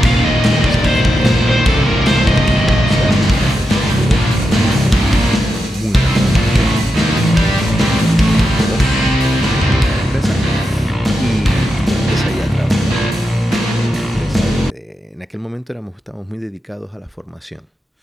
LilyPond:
<<
  \new Staff \with { instrumentName = "Lead electric guitar" } { \time 4/4 \key c \dorian \tempo 4 = 147 f''8 ees''4 d''8 c''4. c''8 | a'8 bes'8 c''8 ees''4 ees''4 r8 | r1 | r1 |
r1 | r1 | r1 | r1 |
r1 | }
  \new Staff \with { instrumentName = "Distorted electric guitar" } { \clef bass \time 4/4 \key c \dorian <ees, bes, ees>4. <ees, bes, ees>4. <ees, bes, ees>4 | <c, g, c>4. <c, g, c>4. <c, g, c>4 | <c, g, c>8 r8 <g, d g>8 <c, g,>8 <bes, f bes>8 <c, g,>8 <ees, bes, ees>8 <c, g,>8 | <c, g, c>8 <bes, f bes>8 r4. <c g c'>8 <c, g,>8 <bes, f bes>8 |
<a, e a>8 r8 <ees bes ees'>8 <a, e>8 <g d' g'>8 <a, e>8 <c g c'>8 <a, e>8 | <a, e a>8 <g, d g>8 r8 <c g c'>4. <g, d g>8 <c g c'>8 | <c, g, c>8 r4 <c, g, c>8 r2 | <f, c f>8 r4 <f, c f>8 r4. <bes, f bes>8 |
r4 <bes, f bes>8 r2 r8 | }
  \new Staff \with { instrumentName = "Distorted electric guitar" } { \clef bass \time 4/4 \key c \dorian <ees, bes, ees>1 | <c, g, c>1 | <c, g, c>8 r8 <g, d g>8 <c, g,>8 <bes, f bes>8 <c, g,>8 <ees, bes, ees>8 <c, g,>8 | <c, g, c>8 <bes, f bes>8 r4. <c g c'>8 <c, g,>8 <bes, f bes>8 |
<a, e a>8 r8 <ees bes ees'>8 <a, e>8 <g d' g'>8 <a, e>8 <c g c'>8 <a, e>8 | <a, e a>8 <g, d g>8 r8 <c g c'>4. <g, d g>8 <c g c'>8 | <c, g, c>8 r4 <c, g, c>8 r2 | <f, c f>8 r4 <f, c f>8 r4. <bes, f bes>8 |
r4 <bes, f bes>8 r2 r8 | }
  \new Staff \with { instrumentName = "Distorted electric guitar" } { \clef bass \time 4/4 \key c \dorian <ees, bes, ees>2.~ <ees, bes, ees>8 <ees, bes, ees>8 | <c, g, c>2.~ <c, g, c>8 <c, g, c>8 | <c, g, c>8 r8 <g, d g>8 <c, g,>8 <bes, f bes>8 <c, g,>8 <ees, bes, ees>8 <c, g,>8 | <c, g, c>8 <bes, f bes>8 r4. <c g c'>8 <c, g,>8 <bes, f bes>8 |
<a, e a>8 r8 <ees bes ees'>8 <a, e>8 <g d' g'>8 <a, e>8 <c g c'>8 <a, e>8 | <a, e a>8 <g, d g>8 r8 <c g c'>4. <g, d g>8 <c g c'>8 | r1 | r1 |
r1 | }
  \new Staff \with { instrumentName = "Picked electric bass" } { \clef bass \time 4/4 \key c \dorian ees,,8 ees,,8 ees,,8 ees,,8 bes,,8 c,,8 bes,,4 | c,,8 c,,8 c,,8 c,,8 g,,8 bes,,8 g,,4 | c,,8 r8 g,,8 c,,8 bes,,8 c,,8 ees,,8 c,,8 | c,,8 bes,,8 r4. c,8 c,,8 bes,,8 |
a,,8 r8 ees,8 a,,8 g,8 a,,8 c,8 a,,8 | a,,8 g,,8 r8 c,4. g,,8 c,8 | c,,4 c,,4 c,,8 bes,,8 g,,4 | c,,8 c,,8 c,,4 c,,8 c,,8 c,,8 bes,,8 |
bes,,4 bes,,4 bes,,8 g,,8 f,,4 | }
  \new DrumStaff \with { instrumentName = "Drums" } \drummode { \time 4/4 <cymc bd>4 <cymc sn>8 bd16 bd16 <cymc bd>8 bd8 <cymc sn>4 | <cymc bd>4 <cymc sn>8 bd16 bd16 <cymc bd>8 bd8 sn8 sn16 sn16 | <hho bd>8 hho8 <hho sn>8 hho8 bd8 hho8 <hho sn>8 hho8 | <hho bd>8 <hho bd>8 <hho sn>8 hho8 hho8 <hho bd>8 <hho sn>8 <hho bd>8 |
<hho bd>8 hho8 <hho sn>8 hho8 <hho bd>8 hho8 <hho sn>8 hho8 | <hho bd>8 <hho bd>16 sn16 <hho sn>8 <cymc bd>8 r8 hho8 sn16 tommh16 toml16 tomfh16 | <hho bd>4 <hho sn>4 hho4 <hho sn>4 | <hho bd>4 <hho sn>4 hho4 <hho sn>4 |
hho4 <hho sn>4 hho4 <hho sn>4 | }
>>